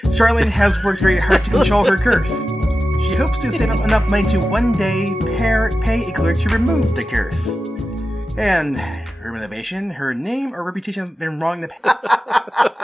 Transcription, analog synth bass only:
X:1
M:4/4
L:1/16
Q:"Swing 16ths" 1/4=93
K:Dlyd
V:1 name="Analog synth bass" clef=bass
D,,3 D,, z2 A,,,4- A,,, z2 A,,, z2 | D,,3 D,, z2 A,,,4 D,, z4 z | A,,,3 A,,, z2 E,,4- E,, z2 E,, z2 | A,,,3 A,,, z2 E,,4 E,,,4- E,,, z |]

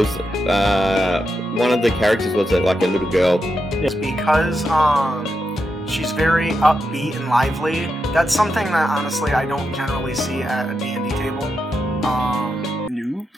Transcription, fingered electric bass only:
X:1
M:6/8
L:1/16
Q:3/8=65
K:G#dor
V:1 name="Fingered electric bass" clef=bass
A,,,4- A,,, G,,, A,,,2 z4 | F,,, z F,, z F,,2 z F,,,2 z =G,,,2 | G,,, z B,,, z D,,2 C,,2 z4 | G,,, z B,,, z D,,2 C,,2 z4 |
C,, z E,, z G,,,2 E,,2 z4 | C,, z E,, z G,,,2 E,,2 z4 | G,,, z ^B,,, z D,,2 B,,,2 z4 |]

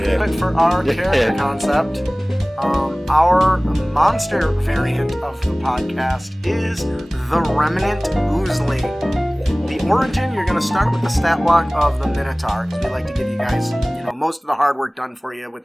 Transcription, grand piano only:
X:1
M:3/4
L:1/16
Q:"Swing" 1/4=178
K:Cm
V:1 name="Grand piano"
[B,^D=EB]2 z8 z2 | a2 g2 f2 e2 d2 c2 | =B2 c2 d2 e2 d3 z | z8 c2 d2 |
=e2 c2 A2 =E2 _G2 A2 | B12 | z12 | z4 [EBce]4 [Gceg]2 [EBce]2 |
[F=Bdf]2 z2 [Ee]4 [GBdg]2 [Ee]2 | [Ff]2 z8 z2 | g2 b2 c'2 =a2 b2 _a2 | (3g2 f2 g2 a2 f2 e2 g2- |
g2 z4 d2 e2 _d2 | c2 e2 g2 =e2 f2 _e2 |]
V:2 name="Grand piano"
z2 [=E,^G,B,^D]4 [E,G,B,D]6 | z2 [G,A,CE]4 [G,A,CE]6 | z6 [F,G,=B,D]6 | z2 [E,G,B,D]4 [E,G,B,D]6 |
z2 [_G,=B,C=E]2 z4 [G,B,CE]4 | z4 [F,A,CE]4 [F,A,CE]2 z2 | z4 [F,A,=B,D]2 z2 [F,A,B,D]2 z2 | z2 [E,G,B,E]6 z4 |
[F,G,=B,D]6 z4 [E,G,_B,D]2 | z4 [E,G,B,D]2 z2 [E,G,B,D]4- | [E,G,B,D]2 z2 [E,G,B,D]6 z2 | [D,^F,=A,_D]2 [E,G,B,=D]4 z4 [=F,G,B,_D]2 |
z12 | z4 [F,B,CE]6 z2 |]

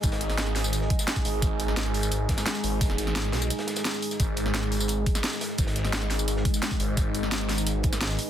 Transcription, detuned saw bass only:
X:1
M:4/4
L:1/8
Q:1/4=173
K:G#m
V:1 name="Detuned saw bass" clef=bass
G,,,4- G,,, z2 G,,, | G,,,4- G,,, G,,, z G,,,- | G,,, G,,,2 B,,, z4 | G,,,4- G,,, z3 |
G,,,4- G,,, z2 G,,, | G,,,4- G,,, G,,,2 z |]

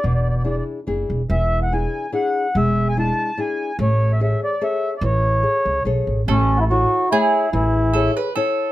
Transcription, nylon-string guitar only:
X:1
M:3/4
L:1/8
Q:1/4=145
K:A
V:1 name="Nylon-string guitar"
B,,2 [DEG]2 [DEG]2 | E,2 [DEG]2 [DEG]2 | G,2 [G,DE]2 [DEG]2 | A,2 [GAc]2 [GAc]2 |
E,2 [GAc]2 [GAc]2 | A,2 [EAc]2 [A,Gc]2 | E,2 [GAc]2 [EAc]2 |]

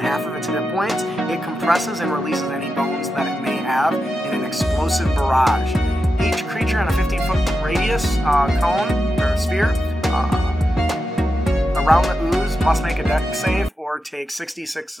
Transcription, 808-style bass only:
X:1
M:4/4
L:1/16
Q:"Swing 16ths" 1/4=105
K:Ebm
V:1 name="808-style bass" clef=bass
z16 | z16 | E,,6 D,,2 E,,3 E,, z2 D,,2 | G,,,6 F,,,2 A,,,3 A,,, z2 B,,,2 |
E,,6 D,,2 E,,3 E,, z2 D,,2 | G,,,6 F,,,2 A,,,3 A,,, z2 B,,,2 |]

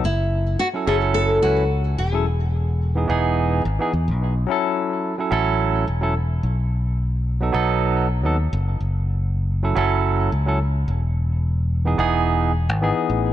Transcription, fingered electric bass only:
X:1
M:4/4
L:1/16
Q:"Swing 16ths" 1/4=108
K:Alyd
V:1 name="Fingered electric bass" clef=bass
F,,,4 z2 F,,,4 C,,4 E,,,2- | E,,,6 E,,,4 G,,, z E,, B,,,3 | z6 A,,,4 E,,,4 B,,,2- | B,,,6 B,,,4- B,,, D,,2 F,,,2 F,,,- |
F,,,6 F,,,4 C,,4 E,,,2- | E,,,6 E,,,4- E,,, G,,,2 z A,,,2 |]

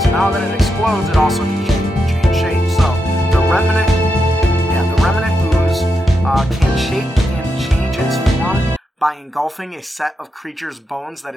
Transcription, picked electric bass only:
X:1
M:4/4
L:1/8
Q:"Swing 16ths" 1/4=110
K:F
V:1 name="Picked electric bass" clef=bass
G,,, G,, G,,, G,, G,,, G,, G,, E,,, | F,,, F,, F,,, F,, F,,, F,, F,, E,,, | F,,, F,, F,,, F,, F,,, F,, F,, =B,,, | C,, C, C,, C, C,, C, C, =B,,, |]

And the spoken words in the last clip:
So now that it explodes, it also can cha- change shape. So the remnant, yeah, the remnant ooze uh, can shape and change its form by engulfing a set of creatures' bones that